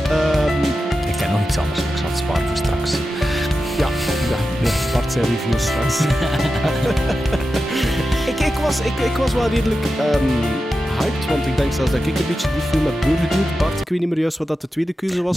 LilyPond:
<<
  \new Staff \with { instrumentName = "Grand piano" } { \time 4/4 \key d \minor \tempo 4 = 104 d''8. <f' e''>8. <f' f''>8 <f' f''>4. r8 | <f' e''>4. <d' d''>4 <d' d''>8 <c' c''>8. r16 | <e' e''>4. <d' d''>16 <e' e''>16 <e' e''>8 <d' d''>8 <e' e''>8 <c' c''>8 | c''4. r8 <e' e''>8 <g' g''>4 <f' f''>8~ |
<f' f''>4. <d' d''>8 <f' f''>8 <g' g''>4 <f' f''>8~ | <f' f''>4. <d' d''>8 <d' d''>8 <e' e''>8 <f' f''>8 <d' d''>8 | }
  \new Staff \with { instrumentName = "Grand piano" } { \time 4/4 \key d \minor <f a d'>2 <f a d'>8 r4. | <f a d'>2 <f a d'>8 r4. | <e g c'>8 r2. r8 | <e g c'>4. <e g c'>8 r2 |
<f a d'>1 | <f a d'>2.~ <f a d'>8 <g bes>8 | }
  \new Staff \with { instrumentName = "Overdriven electric guitar" } { \time 4/4 \key d \minor <d f d' f' a'>4 <f d' f' a'>8. <d' f' a'>8. <f d' f' a'>8. <d f d' f' a'>8. | <d f d' f' a'>4 <f d' f' a'>8. <d' f' a'>8. <f d' f' a'>8. <d f d' f' a'>8. | <c g c' e' c''>4 <g c' e' c''>8. <c' e' c''>8. <g c' e' c''>8. <c g c' e' c''>8. | <c g c' e' c''>4 <g c' e' c''>8. <c' e' c''>8. <g c' e' c''>8. <c g c' e' c''>8. |
<d f d' f' a'>4 <f d' f' a'>8. <d' f' a'>8. <f d' f' a'>8. <d f d' f' a'>8. | <d f d' f' a'>4 <f d' f' a'>8. <d' f' a'>8. <f d' f' a'>8. <d f d' f' a'>16 <g, d g bes d' bes'>8 | }
  \new Staff \with { instrumentName = "French horn section" } { \time 4/4 \key d \minor <f f'>1~ | <f f'>2.~ <f f'>8 r8 | <g g'>1~ | <g g'>2.~ <g g'>8 r8 |
<a a'>1~ | <a a'>4. r8 <f f'>4 r8 <g g'>8 | }
  \new Staff \with { instrumentName = "Picked electric bass" } { \clef bass \time 4/4 \key d \minor d,8 d,8. r16 d,8. r16 d,8 d,8 c,8 | d,8 d,8. r16 d,8. r16 d,8 d,8 bes,,8 | c,8 c,8. r16 c,8. r16 c,8 c,8 bes,,8 | c,8 c,8. r16 c,8. r16 c,8 c,8 c,8 |
d,8 d,8. r16 d,8. r16 d,8 d,8 c,8 | d,8 d,8. r16 d,8. r16 d,8 d,8 g,,8 | }
  \new DrumStaff \with { instrumentName = "Drums" } \drummode { \time 4/4 <cymc bd>8 <hh bd>16 hh16 <hh sn>16 hh16 <hh bd>16 <hh sn>16 hh8 <hh bd>16 hh16 <hh sn>8 hho16 hh16 | <hh bd>16 hh16 <hh bd>16 hh16 <hh sn>8 <hh bd>16 <hh sn>16 <hh bd>16 hh16 <hh bd>16 hh16 <hh sn>8 hho16 hh16 | <hh bd>8 <hh bd>16 hh16 <hh sn>16 hh16 <hh bd>16 hh16 hh8 <hh bd>16 hh16 <hh sn>16 hh16 hho16 hh16 | <hh bd>8 <hh bd>16 hh16 <hh sn>16 hh16 <hh bd>16 <hh sn>16 <hh bd>8 <hh bd>16 hh16 <hh sn>8 hho16 hh16 |
<hh bd>16 hh16 <hh bd>16 hh16 <hh sn>8 <hh bd>16 <hh sn>16 hh8 <hh bd>16 hh16 <hh sn>8 hho16 hh16 | <hh bd>8 <hh bd>16 hh16 <hh sn>16 hh16 <hh bd>16 <hh sn>16 <hh bd>16 hh16 <hh bd>16 hh16 <hh sn>8 <hho bd>16 hh16 | }
>>